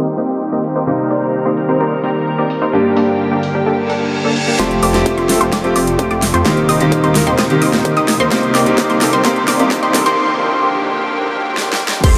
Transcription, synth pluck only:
4.59 4.73 C6 medium
4.83 4.96 D6 loud
5.18 5.31 C6 loud
5.41 5.50 C6 loud
5.52 5.66 D6 loud
5.76 6.08 D6 medium
6.11 6.24 D6 loud
6.34 6.44 C6 loud
6.45 6.59 C6 loud
6.69 6.82 D#6 loud
7.04 7.17 C6 loud
7.27 7.36 C6 loud
7.39 7.52 D#6 loud
7.62 7.94 D#6 medium
7.97 8.10 D#6 loud
8.20 8.30 C6 loud
8.32 8.45 C6 medium
8.55 8.68 D6 medium
8.90 9.03 C6 medium
9.13 9.22 C6 medium
9.25 9.38 C6 medium
9.48 9.61 D6 loud
9.83 9.96 C6 loud
10.06 10.15 C6 medium
12.04 12.17 C6 loud

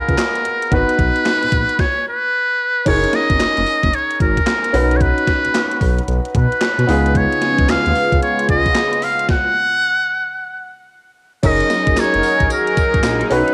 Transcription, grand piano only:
0.00 0.41 B3 medium
0.00 0.41 D#4 medium
0.00 0.42 F4 medium
0.00 0.45 G#4 medium
0.71 1.77 B3 medium
0.71 1.77 D#4 medium
0.71 1.78 F#4 medium
0.71 1.78 B4 medium
2.85 4.70 C#4 medium
2.85 4.70 D#4 medium
2.85 4.70 G#4 medium
2.85 4.71 A#4 medium
4.73 6.84 C#4 medium
4.73 6.84 D#4 medium
4.73 6.84 F#4 medium
4.73 6.85 B4 medium
6.87 8.98 B3 medium
6.87 8.98 D#4 medium
6.87 8.99 F4 medium
6.87 8.99 G#4 medium
11.43 13.27 C#4 medium
11.43 13.27 D#4 medium
11.43 13.28 G#4 medium
11.43 13.28 A#4 medium
13.30 13.54 C#4 medium
13.30 13.54 D#4 medium
13.30 13.54 F#4 medium
13.30 13.54 B4 medium

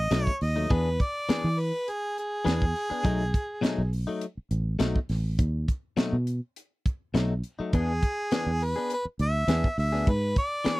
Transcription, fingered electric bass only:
0.11 0.25 B1 medium
0.42 0.68 D#2 medium
0.70 0.97 E2 medium
1.29 muted fingered electric bass stroke soft
1.44 1.71 E3 medium
2.46 2.72 E2 medium
2.91 muted fingered electric bass stroke soft
3.05 3.31 B1 medium
3.78 4.05 B1 medium
4.37 muted fingered electric bass stroke soft
4.51 4.77 A1 medium
4.80 4.94 B1 medium
5.09 5.36 A1 medium
5.39 5.65 D#2 medium
5.97 muted fingered electric bass stroke soft
6.13 6.39 B2 medium
7.14 7.41 B1 medium
7.59 muted fingered electric bass stroke soft
7.74 8.00 E2 medium
8.46 8.73 E2 medium
9.05 muted fingered electric bass stroke soft
9.19 9.46 D2 medium
9.48 9.62 E2 medium
9.78 10.04 D2 medium
10.07 10.34 G#2 medium
10.66 muted fingered electric bass stroke soft

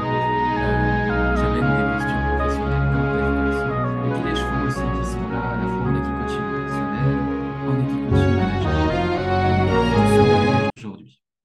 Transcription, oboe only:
0.05 0.58 A#5 medium
0.56 1.11 G#5 medium
1.10 1.38 F5 medium
1.36 1.61 D#5 medium
1.62 2.00 F5 medium
2.00 2.39 G#5 medium
2.39 2.51 D#5 medium
2.66 3.72 F5 medium
3.71 3.86 D#5 medium
3.84 4.10 C#5 medium
4.11 4.16 B4 medium
4.23 4.74 G#4 medium
4.76 5.10 C#5 medium
5.30 5.82 A#4 medium
5.85 7.80 G#4 medium
8.11 8.37 C#4 medium
8.38 8.64 F#4 medium
8.65 8.92 D#4 medium
8.91 9.17 F4 medium
9.17 9.68 F#4 medium
9.69 9.95 A#4 medium
9.95 10.70 G#4 medium

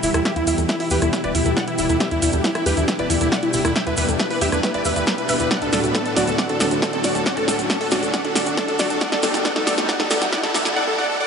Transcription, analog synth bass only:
0.03 0.11 E1 medium
0.14 0.22 E2 medium
0.36 0.44 E2 medium
0.47 0.55 E2 medium
0.58 0.66 E2 medium
0.91 0.99 E2 medium
1.02 1.10 E2 medium
1.24 1.32 E1 medium
1.35 1.42 E2 medium
1.46 1.53 E2 medium
1.79 1.86 E1 medium
1.90 1.97 E2 medium
2.11 2.19 E2 medium
2.22 2.30 E2 medium
2.33 2.41 E2 medium
2.66 2.74 E2 medium
2.77 2.85 E2 medium
2.99 3.07 E1 medium
3.10 3.18 E2 medium
3.21 3.29 E2 medium
3.54 3.61 E1 loud
3.65 3.72 E2 medium
3.87 3.94 E2 medium
3.98 4.05 E2 medium
4.08 4.16 E2 medium
4.41 4.49 E2 medium
4.52 4.60 E2 medium
4.74 4.82 E1 medium
4.85 4.93 E2 medium
4.96 5.04 E2 medium
5.29 5.37 E1 medium
5.40 5.48 E2 medium
5.62 5.69 D2 medium
5.73 5.80 D2 medium
5.84 5.91 D2 medium
6.16 6.24 D2 medium
6.27 6.35 D2 medium
6.49 6.57 D1 medium
6.60 6.68 D2 medium
6.71 6.79 D2 medium
7.04 7.12 D1 medium
7.15 7.23 D2 medium
7.37 7.45 D2 medium
7.48 7.56 D2 medium
7.59 7.67 D2 medium
7.92 7.99 D2 medium
8.02 8.10 D2 medium
8.24 8.32 D1 medium
8.35 8.43 D2 medium
8.46 8.54 D2 medium
8.79 8.87 D1 medium
8.90 8.98 D2 medium
9.12 9.20 G1 medium
9.23 9.31 G1 medium
9.34 9.42 G1 medium
9.67 9.75 G1 medium
9.78 9.86 G1 medium
10.00 10.07 G2 medium
10.11 10.18 G1 loud
10.22 10.29 G1 medium
10.54 10.62 G2 loud
10.65 10.73 G1 medium

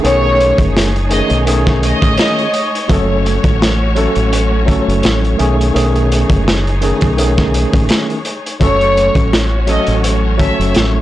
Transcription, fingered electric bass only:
0.04 0.52 B1 loud
0.59 1.20 F#1 medium
1.31 1.92 B1 loud
2.02 2.16 A1 medium
2.90 3.37 F#1 loud
3.44 4.06 A1 loud
4.17 4.78 A1 medium
4.88 5.02 F#1 medium
5.04 5.35 A1 loud
5.40 5.71 B1 loud
5.76 6.23 B1 loud
6.30 6.92 F#1 medium
7.02 7.64 B1 loud
7.74 7.87 A1 medium
8.61 9.09 F#1 loud
9.15 9.77 A1 loud
9.88 10.49 A1 loud
10.59 10.73 F#1 medium
10.76 11.02 A1 loud

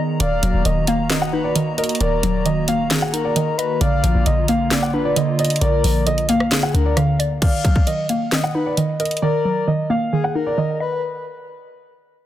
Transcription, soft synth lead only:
0.20 0.63 F5 loud
1.10 1.32 D#5 medium
1.33 1.54 B4 medium
2.01 2.43 A#4 loud
2.91 3.13 G#4 medium
3.14 3.56 A#4 loud
3.58 3.80 B4 medium
3.81 4.23 F5 loud
4.72 4.93 D5 medium
4.94 5.15 B4 medium
5.61 6.04 A#4 loud
6.52 6.73 G#4 medium
6.74 6.96 A#4 medium
7.42 7.84 F5 loud
8.33 8.54 D#5 medium
8.55 8.76 B4 medium
9.22 9.65 A#4 loud
10.12 10.34 G#4 medium
10.35 10.78 A#4 medium
10.81 11.02 B4 medium

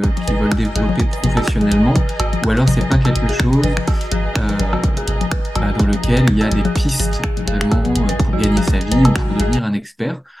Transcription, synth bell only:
0.28 0.31 B4 medium
0.52 0.55 F#4 loud
0.76 0.79 G#4 medium
1.13 1.16 B4 medium
1.37 1.40 F#4 loud
1.61 1.64 G#4 medium
1.96 1.99 B4 medium
2.20 2.23 F#4 medium
2.44 2.47 G#4 medium
2.81 2.84 B4 medium
3.05 3.08 F#4 loud
3.29 3.32 G#4 medium
3.64 3.67 B4 medium
3.88 3.91 F#4 loud
4.12 4.15 G#4 medium
4.49 4.52 B4 medium
4.73 4.76 F#4 loud
4.97 5.00 G#4 medium
5.32 5.35 B4 medium
5.56 5.59 F#4 loud
5.80 5.83 G#4 medium
6.17 6.20 B4 medium
6.41 6.44 F#4 loud
6.65 6.68 G#4 medium
7.00 7.09 G#4 medium
7.47 7.51 G#4 loud
7.61 7.68 G#4 medium
7.71 7.75 G#4 medium
8.09 8.12 B4 medium
8.33 8.36 F#4 loud
8.57 8.60 G#4 medium
8.92 8.95 B4 medium
9.16 9.19 F#4 loud
9.40 9.43 G#4 medium

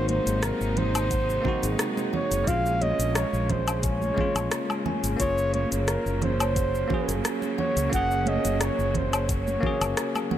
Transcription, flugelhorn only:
0.10 0.45 C5 loud
0.44 0.80 A#4 loud
0.78 1.80 C5 loud
2.14 2.49 C#5 loud
2.48 2.84 F5 loud
2.82 3.18 D#5 loud
3.16 3.52 C#5 loud
3.51 3.84 C5 medium
3.85 4.83 C#5 loud
5.20 5.52 C#5 loud
5.55 5.70 C#5 loud
5.89 6.20 A#4 medium
6.24 7.21 C5 loud
7.59 7.91 C#5 loud
7.94 8.30 F#5 loud
8.29 8.64 D#5 loud
8.63 8.98 C#5 loud
8.97 9.30 C5 medium
9.31 10.29 C#5 medium

